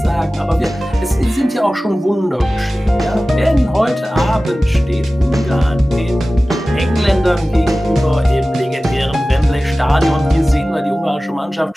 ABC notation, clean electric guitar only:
X:1
M:4/4
L:1/16
Q:"Swing 16ths" 1/4=102
K:Cm
V:1 name="Clean electric guitar"
z4 z c [DB] [B,G] F [F,D]6 z | z16 | z12 [B,G] [CA]2 [A,F]- | [A,F] z12 z3 |
z16 |]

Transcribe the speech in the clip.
sagen. Aber wir, es sind ja auch schon Wunder geschehen. Ja? Denn heute Abend steht Ungarn dem Engländern gegenüber im legendären Wembley Stadion. Hier sehen wir die ungarische Mannschaft